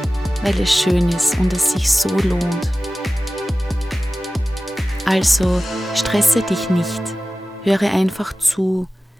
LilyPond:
<<
  \new Staff \with { instrumentName = "Supersaw synth" } { \time 4/4 \key a \dorian \tempo 4 = 139 << { <d fis' a' a''>1 | <g' b'>1~ | <g' b'>1 | <a, a e' c'' e''>1~ |
<a, a e' c'' e''>1 | } \\ { d'1~ | d'1~ | d'1 | r1 |
r1 | } >> }
  \new DrumStaff \with { instrumentName = "Drums" } \drummode { \time 4/4 <hh bd>16 hh16 <hh bd>16 hh16 <hc hh bd>16 hh16 hh16 hh16 <hh bd>16 hh16 hh16 hh16 <hc hh bd>16 hh16 hh16 hh16 | <hh bd>16 hh16 hh16 hh16 <hc hh bd>16 hh16 hh16 hh16 <hh bd>16 hh16 hh16 hh16 <hc hh bd>16 hh16 hh16 hh16 | <hh bd>16 hh16 <hh bd>16 hh16 <hc hh bd>16 hh16 hh16 hh16 <hh bd>16 hh16 hh16 hh16 <hc hh bd>16 <hc hh>16 hh16 hh16 | <bd sn>8 <cymc bd>8 r4 r4 r4 |
r4 r4 r4 r4 | }
>>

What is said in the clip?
weil es schön ist und es sich so lohnt. Also stresse dich nicht, höre einfach zu,